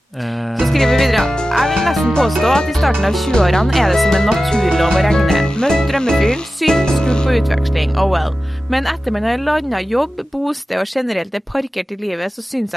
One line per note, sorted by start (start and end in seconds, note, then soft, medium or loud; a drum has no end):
0.59 1.14 C#2 medium
0.59 0.75 E3 medium
0.59 0.75 E4 medium
0.59 0.76 E5 medium
0.59 high conga soft
0.59 high timbale medium
0.59 long guiro medium
0.59 claves medium
0.59 maracas medium
0.79 1.11 G#3 medium
0.79 1.11 G#4 medium
0.79 1.11 B4 medium
0.79 1.21 E5 medium
0.79 high conga soft
0.79 maracas soft
0.98 high conga medium
0.98 high timbale medium
0.98 short guiro medium
0.98 maracas medium
1.17 1.72 A#1 medium
1.17 1.34 D3 medium
1.17 1.34 D4 medium
1.17 1.34 D5 medium
1.17 1.58 F5 medium
1.17 high conga medium
1.17 high timbale medium
1.17 short guiro medium
1.17 claves medium
1.17 maracas soft
1.37 1.54 F3 medium
1.37 1.54 F4 medium
1.37 1.54 G#4 medium
1.37 high conga soft
1.37 long guiro medium
1.37 maracas medium
1.57 1.89 D3 medium
1.57 1.89 D4 medium
1.57 1.90 D5 medium
1.57 1.95 G5 loud
1.57 high conga soft
1.57 high timbale medium
1.57 maracas medium
1.76 2.69 D#2 medium
1.76 high conga medium
1.76 high timbale loud
1.76 short guiro medium
1.76 claves medium
1.76 maracas medium
1.96 2.12 D#3 medium
1.96 2.12 D#4 medium
1.96 2.13 D#5 medium
1.96 high conga medium
1.96 short guiro medium
1.96 maracas soft
2.16 2.32 D#3 medium
2.16 2.32 D#4 medium
2.16 2.32 D#5 medium
2.16 2.24 F#5 medium
2.16 high conga soft
2.16 high timbale medium
2.16 long guiro medium
2.16 maracas medium
2.35 2.68 F#3 medium
2.35 2.68 F#4 medium
2.35 2.68 A4 medium
2.35 2.73 D#5 medium
2.35 high conga soft
2.35 high timbale medium
2.35 claves medium
2.35 maracas medium
2.55 high conga medium
2.55 short guiro medium
2.55 maracas medium
2.74 3.29 D2 medium
2.74 3.07 D3 medium
2.74 3.07 D4 medium
2.74 3.07 D5 medium
2.74 high timbale medium
2.74 short guiro medium
2.74 maracas soft
2.94 high conga soft
2.94 high timbale medium
2.94 long guiro medium
2.94 claves medium
2.94 maracas medium
3.13 3.30 F#3 medium
3.13 3.30 F#4 medium
3.13 3.30 A4 medium
3.13 high conga soft
3.33 4.26 C#2 medium
3.33 3.66 F#3 medium
3.33 3.66 F#4 medium
3.33 3.66 A4 medium
3.33 high conga medium
3.33 high timbale medium
3.33 low timbale medium
3.33 short guiro medium
3.33 maracas medium
3.53 high conga medium
3.53 short guiro medium
3.53 maracas soft
3.73 3.89 E3 medium
3.73 3.89 E4 medium
3.73 3.89 E5 medium
3.73 high timbale medium
3.73 long guiro medium
3.73 claves medium
3.73 maracas medium
3.92 4.25 G#3 medium
3.92 4.25 G#4 medium
3.92 4.25 B4 medium
3.92 4.30 E5 loud
3.92 high conga soft
3.92 maracas medium
4.12 high conga medium
4.12 high timbale medium
4.12 short guiro medium
4.12 maracas medium
4.31 4.87 C#2 medium
4.31 4.48 E3 medium
4.31 4.48 E4 medium
4.31 4.48 E5 medium
4.31 5.07 F#5 medium
4.31 high conga medium
4.31 high timbale medium
4.31 short guiro medium
4.31 claves medium
4.31 maracas soft
4.51 4.67 G#3 medium
4.51 4.68 G#4 medium
4.51 4.68 B4 medium
4.51 high conga soft
4.51 long guiro medium
4.51 maracas medium
4.70 5.03 E3 medium
4.70 5.03 E4 medium
4.70 5.03 E5 medium
4.70 high conga soft
4.70 high timbale medium
4.70 maracas medium
4.90 5.27 C#2 medium
4.90 high conga medium
4.90 high timbale medium
4.90 short guiro medium
4.90 claves medium
4.90 maracas medium
5.10 5.26 E3 medium
5.10 5.27 E4 medium
5.10 5.30 C#5 medium
5.10 5.27 E5 medium
5.10 high conga medium
5.10 short guiro medium
5.10 maracas soft
5.29 5.45 C#2 medium
5.29 5.42 C#4 medium
5.29 5.43 E4 medium
5.29 5.42 G#4 medium
5.29 5.43 E5 loud
5.29 high conga loud
5.29 high timbale medium
5.29 long guiro loud
5.29 claves medium
5.29 maracas medium
5.69 5.84 C#2 medium
5.69 5.82 C#4 medium
5.69 5.82 E4 loud
5.69 5.82 G#4 medium
5.69 5.82 E5 medium
5.69 high conga medium
5.69 high timbale medium
5.69 long guiro medium
5.69 claves medium
5.69 maracas medium
6.09 6.23 C#2 medium
6.09 6.22 C#4 loud
6.09 6.22 E4 loud
6.09 6.21 G#4 medium
6.09 6.22 E5 medium
6.09 high conga medium
6.09 high timbale medium
6.09 long guiro loud
6.09 claves loud
6.09 maracas medium
6.68 6.82 C#2 medium
6.68 6.80 C#4 medium
6.68 6.80 E4 loud
6.68 6.80 G#4 loud
6.68 6.81 E5 loud
6.68 high conga medium
6.68 high timbale loud
6.68 long guiro medium
6.68 claves loud
6.68 maracas loud
6.87 10.09 C#2 medium
6.87 10.09 C#3 medium
6.87 10.10 G#3 medium
6.87 10.10 B3 medium
6.87 10.10 C#4 medium
6.87 10.10 D#4 medium
6.87 10.11 E4 medium
6.87 low conga medium
6.87 low timbale medium
6.87 long guiro loud
6.87 claves medium
6.87 maracas medium